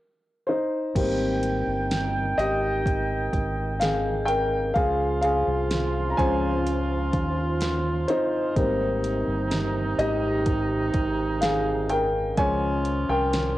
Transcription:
0.47 D#4 C5
0.95 G#1 D#3 G3 A#3 C4 G5, kick, closed hi-hat, crash
1.43 closed hi-hat
1.67 G1
1.91 snare, closed hi-hat
2.38 G#1 G4 D#5, closed hi-hat
2.86 kick, closed hi-hat
3.33 G#1, kick, closed hi-hat
3.80 G#4 F5, snare, closed hi-hat
4.25 A#4 G5, closed hi-hat
4.74 C#2 F3 C#4 F4 G#4 F5, kick, closed hi-hat
5.21 G#4 F5, closed hi-hat
5.47 C2
5.71 snare, closed hi-hat
6.10 A#5
6.17 C#2 F3 G#3 C#4 C5 G#5, kick, closed hi-hat
6.67 closed hi-hat
7.13 D#2, kick, closed hi-hat
7.61 snare, closed hi-hat
8.08 D#4 C5, closed hi-hat
8.56 G#1 C3 D#3 G3 A#3 C4 D#4, kick, closed hi-hat
9.04 closed hi-hat
9.27 G1
9.51 snare, closed hi-hat
9.98 G#1 G4 D#5, closed hi-hat
10.46 kick, closed hi-hat
10.94 G#1, kick, closed hi-hat
11.41 G#4 F5, snare, closed hi-hat
11.89 A#4 G5, closed hi-hat
12.36 C#2 F3 G#3 C#4 F4 C#5 G#5, kick, closed hi-hat
12.85 closed hi-hat
13.09 C2 A#4 G5
13.34 snare, closed hi-hat

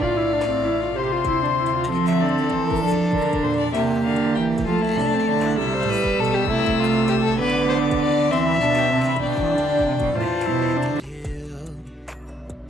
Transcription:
0.01 A2 F4 D5 F5
0.17 E4
0.33 D4
0.49 C4
0.64 E4
0.81 F4
0.95 C3 G4 C5 C6
1.12 F4
1.27 E4
1.42 D4
1.59 E4
1.75 F4
1.89 F3 C4 A4 C6
2.06 E5
2.20 D3 D5
2.51 E3 C5
2.68 A#4
2.82 F3 D4 A4
3.13 D3 A#4
3.43 A#2 C5
3.58 D5
3.73 C3 A#3 G4 E5
4.04 D3 F5
4.35 E3 G5
4.65 F3 A3 F4 A5
4.81 E4
4.96 C3 D4
5.13 C4
5.27 D3 D4
5.43 E4
5.57 C3 G3 E4 E6
5.74 C5
5.87 A2 B4
6.17 B2 A4
6.34 G4
6.48 C3 A3 E4
6.79 F4
7.08 G4
7.23 A4
7.39 D3 B3 B4 D6
7.69 C5
8.00 D5
8.31 E3 C4 E5 C6
8.46 B5
8.61 B2 D4 A5
8.78 G5
8.92 C3 C4 A5
9.08 B5
9.22 B2 D4 D5 G5
9.38 E3
9.54 D3
9.85 C3
10.00 B2
10.15 A2 F4 C5 A5
10.45 B2 E4
10.77 C3 D4
10.94 D3

